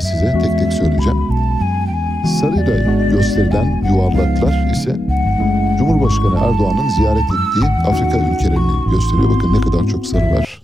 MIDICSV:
0, 0, Header, 1, 4, 480
1, 0, Start_track
1, 0, Key_signature, 4, "major"
1, 0, Tempo, 630915
1, 259, Time_signature, 4, 2, 24, 8
1, 7949, End_track
2, 0, Start_track
2, 0, Title_t, "Flute"
2, 0, Program_c, 0, 73
2, 26, Note_on_c, 0, 76, 84
2, 748, Note_on_c, 0, 83, 81
2, 759, Note_off_c, 0, 76, 0
2, 989, Note_on_c, 0, 81, 89
2, 1001, Note_off_c, 0, 83, 0
2, 1225, Note_on_c, 0, 80, 98
2, 1236, Note_off_c, 0, 81, 0
2, 1414, Note_off_c, 0, 80, 0
2, 1418, Note_on_c, 0, 79, 68
2, 1469, Note_on_c, 0, 80, 94
2, 1480, Note_off_c, 0, 79, 0
2, 1956, Note_on_c, 0, 74, 103
2, 1967, Note_off_c, 0, 80, 0
2, 2668, Note_on_c, 0, 80, 90
2, 2679, Note_off_c, 0, 74, 0
2, 2905, Note_off_c, 0, 80, 0
2, 2909, Note_on_c, 0, 78, 90
2, 3129, Note_off_c, 0, 78, 0
2, 3147, Note_on_c, 0, 77, 97
2, 3368, Note_off_c, 0, 77, 0
2, 3388, Note_on_c, 0, 77, 95
2, 3644, Note_off_c, 0, 77, 0
2, 3871, Note_on_c, 0, 78, 102
2, 4591, Note_on_c, 0, 85, 98
2, 4602, Note_off_c, 0, 78, 0
2, 4827, Note_off_c, 0, 85, 0
2, 4833, Note_on_c, 0, 81, 108
2, 5551, Note_on_c, 0, 88, 117
2, 5562, Note_off_c, 0, 81, 0
2, 5796, Note_on_c, 0, 78, 110
2, 5807, Note_off_c, 0, 88, 0
2, 6511, Note_on_c, 0, 85, 94
2, 6522, Note_off_c, 0, 78, 0
2, 6756, Note_on_c, 0, 84, 93
2, 6768, Note_off_c, 0, 85, 0
2, 7468, Note_off_c, 0, 84, 0
2, 7707, Note_on_c, 0, 76, 94
2, 7949, Note_off_c, 0, 76, 0
2, 7949, End_track
3, 0, Start_track
3, 0, Title_t, "Tine electric piano"
3, 0, Program_c, 1, 4
3, 0, Control_c, 1, 64, 127
3, 0, Note_on_c, 1, 51, 53
3, 0, Note_on_c, 1, 57, 59
3, 0, Note_on_c, 1, 60, 56
3, 0, Note_on_c, 1, 66, 68
3, 221, Note_off_c, 1, 57, 0
3, 224, Note_off_c, 1, 60, 0
3, 227, Note_off_c, 1, 51, 0
3, 229, Note_off_c, 1, 66, 0
3, 251, Note_on_c, 1, 56, 67
3, 258, Note_on_c, 1, 59, 62
3, 264, Note_on_c, 1, 61, 58
3, 269, Control_c, 1, 64, 0
3, 269, Note_on_c, 1, 66, 76
3, 390, Control_c, 1, 64, 127
3, 1669, Note_off_c, 1, 56, 0
3, 1672, Note_off_c, 1, 59, 0
3, 1675, Note_off_c, 1, 61, 0
3, 1678, Note_off_c, 1, 66, 0
3, 1701, Note_on_c, 1, 56, 50
3, 1703, Note_on_c, 1, 59, 46
3, 1707, Note_on_c, 1, 49, 49
3, 1709, Note_on_c, 1, 66, 59
3, 2166, Note_off_c, 1, 56, 0
3, 2171, Note_off_c, 1, 59, 0
3, 2175, Note_on_c, 1, 56, 71
3, 2180, Note_on_c, 1, 59, 64
3, 2183, Note_off_c, 1, 66, 0
3, 2185, Note_off_c, 1, 49, 0
3, 2186, Note_on_c, 1, 62, 61
3, 2192, Control_c, 1, 64, 0
3, 2192, Note_on_c, 1, 66, 75
3, 2316, Control_c, 1, 64, 127
3, 3120, Note_off_c, 1, 56, 0
3, 3123, Note_off_c, 1, 59, 0
3, 3125, Note_off_c, 1, 62, 0
3, 3128, Note_off_c, 1, 66, 0
3, 3136, Note_on_c, 1, 56, 66
3, 3141, Note_on_c, 1, 59, 61
3, 3148, Note_on_c, 1, 63, 61
3, 3153, Control_c, 1, 64, 0
3, 3155, Note_on_c, 1, 53, 73
3, 3279, Control_c, 1, 64, 127
3, 4080, Note_off_c, 1, 56, 0
3, 4083, Note_off_c, 1, 59, 0
3, 4086, Note_off_c, 1, 63, 0
3, 4090, Note_off_c, 1, 53, 0
3, 4093, Note_on_c, 1, 57, 66
3, 4099, Note_on_c, 1, 61, 60
3, 4106, Note_on_c, 1, 64, 64
3, 4112, Note_on_c, 1, 56, 73
3, 4113, Control_c, 1, 64, 0
3, 4243, Control_c, 1, 64, 127
3, 5987, Note_off_c, 1, 57, 0
3, 5989, Note_off_c, 1, 61, 0
3, 5993, Note_off_c, 1, 64, 0
3, 5996, Note_off_c, 1, 56, 0
3, 6010, Note_on_c, 1, 57, 67
3, 6017, Note_on_c, 1, 61, 58
3, 6021, Note_on_c, 1, 63, 61
3, 6028, Note_on_c, 1, 66, 76
3, 6032, Control_c, 1, 64, 0
3, 6173, Control_c, 1, 64, 127
3, 6956, Note_off_c, 1, 57, 0
3, 6959, Note_off_c, 1, 61, 0
3, 6962, Note_off_c, 1, 63, 0
3, 6965, Note_off_c, 1, 66, 0
3, 6973, Note_on_c, 1, 59, 63
3, 6978, Note_on_c, 1, 60, 58
3, 6987, Note_on_c, 1, 64, 58
3, 6990, Note_on_c, 1, 66, 71
3, 6991, Control_c, 1, 64, 0
3, 7117, Control_c, 1, 64, 127
3, 7917, Note_off_c, 1, 59, 0
3, 7919, Note_off_c, 1, 60, 0
3, 7924, Note_off_c, 1, 64, 0
3, 7926, Note_off_c, 1, 66, 0
3, 7949, End_track
4, 0, Start_track
4, 0, Title_t, "Fingered electric bass"
4, 0, Program_c, 2, 33
4, 17, Note_on_c, 2, 42, 76
4, 126, Note_off_c, 2, 42, 0
4, 147, Note_on_c, 2, 41, 79
4, 240, Note_off_c, 2, 41, 0
4, 257, Note_on_c, 2, 40, 102
4, 566, Note_off_c, 2, 40, 0
4, 629, Note_on_c, 2, 39, 87
4, 721, Note_off_c, 2, 39, 0
4, 740, Note_on_c, 2, 37, 92
4, 940, Note_off_c, 2, 37, 0
4, 980, Note_on_c, 2, 35, 93
4, 1180, Note_off_c, 2, 35, 0
4, 1220, Note_on_c, 2, 42, 100
4, 1461, Note_off_c, 2, 42, 0
4, 1461, Note_on_c, 2, 40, 93
4, 1661, Note_off_c, 2, 40, 0
4, 1702, Note_on_c, 2, 52, 99
4, 1810, Note_off_c, 2, 52, 0
4, 1942, Note_on_c, 2, 40, 95
4, 2050, Note_off_c, 2, 40, 0
4, 2072, Note_on_c, 2, 33, 84
4, 2164, Note_off_c, 2, 33, 0
4, 2181, Note_on_c, 2, 32, 104
4, 2489, Note_off_c, 2, 32, 0
4, 2552, Note_on_c, 2, 30, 85
4, 2644, Note_off_c, 2, 30, 0
4, 2663, Note_on_c, 2, 28, 94
4, 2863, Note_off_c, 2, 28, 0
4, 2907, Note_on_c, 2, 30, 98
4, 3105, Note_off_c, 2, 30, 0
4, 3146, Note_on_c, 2, 37, 103
4, 3344, Note_off_c, 2, 37, 0
4, 3385, Note_on_c, 2, 37, 91
4, 3584, Note_off_c, 2, 37, 0
4, 3624, Note_on_c, 2, 49, 103
4, 3732, Note_off_c, 2, 49, 0
4, 3863, Note_on_c, 2, 37, 87
4, 3971, Note_off_c, 2, 37, 0
4, 3993, Note_on_c, 2, 31, 98
4, 4084, Note_off_c, 2, 31, 0
4, 4105, Note_on_c, 2, 30, 111
4, 4412, Note_off_c, 2, 30, 0
4, 4474, Note_on_c, 2, 33, 79
4, 4565, Note_off_c, 2, 33, 0
4, 4584, Note_on_c, 2, 32, 93
4, 4783, Note_off_c, 2, 32, 0
4, 4823, Note_on_c, 2, 30, 92
4, 5130, Note_off_c, 2, 30, 0
4, 5304, Note_on_c, 2, 37, 84
4, 5503, Note_off_c, 2, 37, 0
4, 5544, Note_on_c, 2, 42, 101
4, 5651, Note_off_c, 2, 42, 0
4, 5785, Note_on_c, 2, 32, 87
4, 5891, Note_off_c, 2, 32, 0
4, 5912, Note_on_c, 2, 40, 92
4, 6004, Note_off_c, 2, 40, 0
4, 6022, Note_on_c, 2, 39, 105
4, 6329, Note_off_c, 2, 39, 0
4, 6392, Note_on_c, 2, 37, 82
4, 6501, Note_off_c, 2, 37, 0
4, 6501, Note_on_c, 2, 35, 95
4, 6700, Note_off_c, 2, 35, 0
4, 6740, Note_on_c, 2, 33, 91
4, 6940, Note_off_c, 2, 33, 0
4, 6978, Note_on_c, 2, 32, 118
4, 7179, Note_off_c, 2, 32, 0
4, 7217, Note_on_c, 2, 32, 87
4, 7418, Note_off_c, 2, 32, 0
4, 7458, Note_on_c, 2, 44, 98
4, 7567, Note_off_c, 2, 44, 0
4, 7700, Note_on_c, 2, 32, 82
4, 7808, Note_off_c, 2, 32, 0
4, 7828, Note_on_c, 2, 38, 84
4, 7921, Note_off_c, 2, 38, 0
4, 7949, End_track
0, 0, End_of_file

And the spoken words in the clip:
size tek tek söyleyeceğim. Sarıyla gösterilen yuvarlaklar ise Cumhurbaşkanı Erdoğan'ın ziyaret ettiği Afrika ülkelerini gösteriyor. Bakın ne kadar çok sarı var.